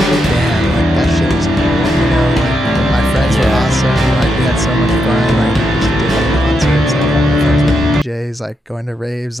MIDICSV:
0, 0, Header, 1, 6, 480
1, 0, Start_track
1, 0, Key_signature, 1, "minor"
1, 0, Tempo, 531444
1, 228, Time_signature, 4, 2, 24, 8
1, 7241, End_track
2, 0, Start_track
2, 0, Title_t, "Overdriven electric guitar"
2, 0, Program_c, 0, 29
2, 0, Note_on_c, 0, 55, 89
2, 0, Note_on_c, 0, 57, 96
2, 0, Note_on_c, 0, 62, 92
2, 0, Note_on_c, 0, 67, 106
2, 210, Note_off_c, 0, 55, 0
2, 213, Note_off_c, 0, 57, 0
2, 216, Note_off_c, 0, 62, 0
2, 217, Note_off_c, 0, 67, 0
2, 7241, End_track
3, 0, Start_track
3, 0, Title_t, "Clean electric guitar"
3, 0, Program_c, 1, 27
3, 229, Note_on_c, 1, 52, 67
3, 471, Note_on_c, 1, 55, 67
3, 703, Note_on_c, 1, 62, 69
3, 949, Note_on_c, 1, 64, 57
3, 1173, Note_off_c, 1, 55, 0
3, 1184, Note_on_c, 1, 55, 69
3, 1413, Note_off_c, 1, 62, 0
3, 1424, Note_on_c, 1, 62, 65
3, 1451, Note_off_c, 1, 52, 0
3, 1659, Note_off_c, 1, 64, 0
3, 1663, Note_on_c, 1, 64, 67
3, 1903, Note_on_c, 1, 71, 72
3, 2137, Note_on_c, 1, 48, 73
3, 2145, Note_off_c, 1, 71, 0
3, 2146, Note_off_c, 1, 55, 0
3, 2146, Note_off_c, 1, 62, 0
3, 2383, Note_on_c, 1, 52, 74
3, 2621, Note_on_c, 1, 55, 70
3, 2863, Note_on_c, 1, 60, 60
3, 3098, Note_off_c, 1, 52, 0
3, 3101, Note_on_c, 1, 52, 69
3, 3336, Note_off_c, 1, 55, 0
3, 3343, Note_off_c, 1, 48, 0
3, 3347, Note_on_c, 1, 55, 66
3, 3572, Note_off_c, 1, 60, 0
3, 3583, Note_on_c, 1, 60, 61
3, 3825, Note_off_c, 1, 60, 0
3, 3827, Note_off_c, 1, 55, 0
3, 3828, Note_on_c, 1, 45, 67
3, 4059, Note_off_c, 1, 45, 0
3, 4070, Note_on_c, 1, 45, 72
3, 4306, Note_off_c, 1, 52, 0
3, 4310, Note_on_c, 1, 52, 74
3, 4553, Note_on_c, 1, 57, 72
3, 4794, Note_on_c, 1, 60, 59
3, 4824, Note_off_c, 1, 64, 0
3, 5019, Note_off_c, 1, 52, 0
3, 5023, Note_on_c, 1, 52, 68
3, 5252, Note_off_c, 1, 57, 0
3, 5263, Note_on_c, 1, 57, 61
3, 5268, Note_off_c, 1, 45, 0
3, 5494, Note_off_c, 1, 60, 0
3, 5504, Note_on_c, 1, 60, 68
3, 5743, Note_on_c, 1, 64, 76
3, 5980, Note_off_c, 1, 52, 0
3, 5983, Note_on_c, 1, 50, 71
3, 5984, Note_off_c, 1, 57, 0
3, 5985, Note_off_c, 1, 60, 0
3, 6011, Note_off_c, 1, 64, 0
3, 6235, Note_on_c, 1, 54, 73
3, 6455, Note_off_c, 1, 54, 0
3, 6466, Note_on_c, 1, 54, 68
3, 6706, Note_on_c, 1, 57, 67
3, 6935, Note_off_c, 1, 50, 0
3, 6946, Note_on_c, 1, 50, 63
3, 7173, Note_off_c, 1, 54, 0
3, 7184, Note_on_c, 1, 54, 69
3, 7241, Note_off_c, 1, 50, 0
3, 7241, Note_off_c, 1, 54, 0
3, 7241, Note_off_c, 1, 57, 0
3, 7241, End_track
4, 0, Start_track
4, 0, Title_t, "Overdriven electric guitar"
4, 0, Program_c, 2, 29
4, 0, Note_on_c, 2, 43, 78
4, 0, Note_on_c, 2, 50, 81
4, 0, Note_on_c, 2, 55, 97
4, 201, Note_off_c, 2, 43, 0
4, 205, Note_on_c, 2, 40, 85
4, 213, Note_off_c, 2, 50, 0
4, 216, Note_off_c, 2, 55, 0
4, 227, Note_on_c, 2, 47, 86
4, 242, Note_on_c, 2, 52, 102
4, 1402, Note_off_c, 2, 40, 0
4, 1411, Note_off_c, 2, 52, 0
4, 1413, Note_off_c, 2, 47, 0
4, 1414, Note_on_c, 2, 52, 68
4, 1431, Note_on_c, 2, 47, 62
4, 1449, Note_on_c, 2, 40, 63
4, 1642, Note_off_c, 2, 40, 0
4, 1653, Note_on_c, 2, 40, 64
4, 1655, Note_off_c, 2, 47, 0
4, 1674, Note_on_c, 2, 47, 63
4, 1686, Note_off_c, 2, 52, 0
4, 1689, Note_on_c, 2, 52, 80
4, 2126, Note_off_c, 2, 40, 0
4, 2134, Note_off_c, 2, 47, 0
4, 2137, Note_on_c, 2, 48, 97
4, 2152, Note_off_c, 2, 52, 0
4, 2156, Note_on_c, 2, 55, 101
4, 2168, Note_on_c, 2, 60, 95
4, 3314, Note_off_c, 2, 60, 0
4, 3324, Note_on_c, 2, 60, 74
4, 3328, Note_off_c, 2, 48, 0
4, 3333, Note_off_c, 2, 55, 0
4, 3344, Note_on_c, 2, 55, 67
4, 3360, Note_on_c, 2, 48, 56
4, 3552, Note_off_c, 2, 48, 0
4, 3562, Note_off_c, 2, 60, 0
4, 3563, Note_on_c, 2, 48, 59
4, 3572, Note_off_c, 2, 55, 0
4, 3591, Note_on_c, 2, 55, 66
4, 3605, Note_on_c, 2, 60, 76
4, 3788, Note_off_c, 2, 48, 0
4, 3792, Note_on_c, 2, 45, 78
4, 3809, Note_off_c, 2, 55, 0
4, 3813, Note_on_c, 2, 52, 90
4, 3821, Note_off_c, 2, 60, 0
4, 3825, Note_on_c, 2, 57, 94
4, 4994, Note_off_c, 2, 45, 0
4, 5009, Note_on_c, 2, 45, 78
4, 5020, Note_off_c, 2, 52, 0
4, 5024, Note_on_c, 2, 52, 77
4, 5038, Note_off_c, 2, 57, 0
4, 5041, Note_on_c, 2, 57, 75
4, 5241, Note_off_c, 2, 57, 0
4, 5243, Note_off_c, 2, 45, 0
4, 5252, Note_on_c, 2, 57, 68
4, 5271, Note_off_c, 2, 52, 0
4, 5275, Note_on_c, 2, 52, 73
4, 5290, Note_on_c, 2, 45, 55
4, 5724, Note_off_c, 2, 57, 0
4, 5743, Note_off_c, 2, 45, 0
4, 5976, Note_on_c, 2, 50, 90
4, 5990, Note_off_c, 2, 52, 0
4, 5994, Note_on_c, 2, 57, 104
4, 6010, Note_on_c, 2, 62, 103
4, 7165, Note_off_c, 2, 50, 0
4, 7170, Note_off_c, 2, 62, 0
4, 7174, Note_off_c, 2, 57, 0
4, 7181, Note_on_c, 2, 62, 82
4, 7195, Note_on_c, 2, 57, 62
4, 7213, Note_on_c, 2, 50, 52
4, 7241, Note_off_c, 2, 50, 0
4, 7241, Note_off_c, 2, 57, 0
4, 7241, Note_off_c, 2, 62, 0
4, 7241, End_track
5, 0, Start_track
5, 0, Title_t, "Fingered electric bass"
5, 0, Program_c, 3, 33
5, 5, Note_on_c, 3, 31, 94
5, 148, Note_off_c, 3, 31, 0
5, 215, Note_on_c, 3, 28, 87
5, 378, Note_off_c, 3, 28, 0
5, 461, Note_on_c, 3, 28, 75
5, 622, Note_off_c, 3, 28, 0
5, 711, Note_on_c, 3, 40, 83
5, 869, Note_off_c, 3, 40, 0
5, 941, Note_on_c, 3, 40, 81
5, 1102, Note_off_c, 3, 40, 0
5, 1180, Note_on_c, 3, 28, 83
5, 1341, Note_off_c, 3, 28, 0
5, 1424, Note_on_c, 3, 28, 79
5, 1584, Note_off_c, 3, 28, 0
5, 1664, Note_on_c, 3, 28, 84
5, 1825, Note_off_c, 3, 28, 0
5, 1908, Note_on_c, 3, 35, 82
5, 2067, Note_off_c, 3, 35, 0
5, 2136, Note_on_c, 3, 36, 93
5, 2299, Note_off_c, 3, 36, 0
5, 2387, Note_on_c, 3, 45, 83
5, 2546, Note_off_c, 3, 45, 0
5, 2623, Note_on_c, 3, 36, 91
5, 2784, Note_off_c, 3, 36, 0
5, 2856, Note_on_c, 3, 36, 85
5, 3019, Note_off_c, 3, 36, 0
5, 3093, Note_on_c, 3, 36, 95
5, 3257, Note_off_c, 3, 36, 0
5, 3345, Note_on_c, 3, 48, 74
5, 3505, Note_off_c, 3, 48, 0
5, 3567, Note_on_c, 3, 35, 91
5, 3733, Note_off_c, 3, 35, 0
5, 3808, Note_on_c, 3, 33, 84
5, 3974, Note_off_c, 3, 33, 0
5, 4063, Note_on_c, 3, 33, 92
5, 4223, Note_off_c, 3, 33, 0
5, 4305, Note_on_c, 3, 33, 84
5, 4465, Note_off_c, 3, 33, 0
5, 4542, Note_on_c, 3, 45, 90
5, 4703, Note_off_c, 3, 45, 0
5, 4775, Note_on_c, 3, 45, 83
5, 4938, Note_off_c, 3, 45, 0
5, 5018, Note_on_c, 3, 33, 99
5, 5180, Note_off_c, 3, 33, 0
5, 5253, Note_on_c, 3, 33, 86
5, 5417, Note_off_c, 3, 33, 0
5, 5498, Note_on_c, 3, 33, 85
5, 5660, Note_off_c, 3, 33, 0
5, 5721, Note_on_c, 3, 36, 88
5, 5888, Note_off_c, 3, 36, 0
5, 5976, Note_on_c, 3, 38, 91
5, 6138, Note_off_c, 3, 38, 0
5, 6201, Note_on_c, 3, 48, 80
5, 6368, Note_off_c, 3, 48, 0
5, 6458, Note_on_c, 3, 38, 82
5, 6619, Note_off_c, 3, 38, 0
5, 6698, Note_on_c, 3, 38, 86
5, 6859, Note_off_c, 3, 38, 0
5, 6941, Note_on_c, 3, 38, 86
5, 7101, Note_off_c, 3, 38, 0
5, 7180, Note_on_c, 3, 50, 78
5, 7241, Note_off_c, 3, 50, 0
5, 7241, End_track
6, 0, Start_track
6, 0, Title_t, "Drums"
6, 102, Note_on_c, 9, 38, 99
6, 192, Note_off_c, 9, 38, 0
6, 218, Note_on_c, 9, 43, 72
6, 218, Note_on_c, 9, 49, 96
6, 221, Note_on_c, 9, 36, 100
6, 309, Note_off_c, 9, 43, 0
6, 309, Note_off_c, 9, 49, 0
6, 311, Note_off_c, 9, 36, 0
6, 576, Note_on_c, 9, 43, 85
6, 666, Note_off_c, 9, 43, 0
6, 940, Note_on_c, 9, 36, 66
6, 942, Note_on_c, 9, 43, 79
6, 1030, Note_off_c, 9, 36, 0
6, 1032, Note_off_c, 9, 43, 0
6, 1180, Note_on_c, 9, 36, 116
6, 1270, Note_off_c, 9, 36, 0
6, 1420, Note_on_c, 9, 36, 65
6, 1420, Note_on_c, 9, 43, 75
6, 1510, Note_off_c, 9, 36, 0
6, 1510, Note_off_c, 9, 43, 0
6, 1660, Note_on_c, 9, 38, 70
6, 1751, Note_off_c, 9, 38, 0
6, 1777, Note_on_c, 9, 43, 78
6, 1868, Note_off_c, 9, 43, 0
6, 2134, Note_on_c, 9, 43, 73
6, 2138, Note_on_c, 9, 36, 97
6, 2224, Note_off_c, 9, 43, 0
6, 2228, Note_off_c, 9, 36, 0
6, 2488, Note_on_c, 9, 43, 90
6, 2578, Note_off_c, 9, 43, 0
6, 2855, Note_on_c, 9, 36, 71
6, 2856, Note_on_c, 9, 43, 80
6, 2945, Note_off_c, 9, 36, 0
6, 2946, Note_off_c, 9, 43, 0
6, 3095, Note_on_c, 9, 36, 106
6, 3185, Note_off_c, 9, 36, 0
6, 3333, Note_on_c, 9, 43, 78
6, 3423, Note_off_c, 9, 43, 0
6, 3574, Note_on_c, 9, 47, 73
6, 3576, Note_on_c, 9, 38, 74
6, 3664, Note_off_c, 9, 47, 0
6, 3666, Note_off_c, 9, 38, 0
6, 3686, Note_on_c, 9, 43, 74
6, 3776, Note_off_c, 9, 43, 0
6, 3815, Note_on_c, 9, 36, 106
6, 3905, Note_off_c, 9, 36, 0
6, 4044, Note_on_c, 9, 43, 69
6, 4134, Note_off_c, 9, 43, 0
6, 4414, Note_on_c, 9, 43, 85
6, 4505, Note_off_c, 9, 43, 0
6, 4774, Note_on_c, 9, 43, 83
6, 4778, Note_on_c, 9, 36, 76
6, 4864, Note_off_c, 9, 43, 0
6, 4868, Note_off_c, 9, 36, 0
6, 5017, Note_on_c, 9, 36, 104
6, 5107, Note_off_c, 9, 36, 0
6, 5252, Note_on_c, 9, 43, 82
6, 5258, Note_on_c, 9, 36, 68
6, 5342, Note_off_c, 9, 43, 0
6, 5348, Note_off_c, 9, 36, 0
6, 5494, Note_on_c, 9, 38, 69
6, 5584, Note_off_c, 9, 38, 0
6, 5614, Note_on_c, 9, 43, 79
6, 5704, Note_off_c, 9, 43, 0
6, 5975, Note_on_c, 9, 43, 79
6, 5979, Note_on_c, 9, 36, 93
6, 6065, Note_off_c, 9, 43, 0
6, 6069, Note_off_c, 9, 36, 0
6, 6336, Note_on_c, 9, 43, 86
6, 6427, Note_off_c, 9, 43, 0
6, 6692, Note_on_c, 9, 43, 83
6, 6782, Note_off_c, 9, 43, 0
6, 6938, Note_on_c, 9, 36, 99
6, 7028, Note_off_c, 9, 36, 0
6, 7171, Note_on_c, 9, 43, 81
6, 7241, Note_off_c, 9, 43, 0
6, 7241, End_track
0, 0, End_of_file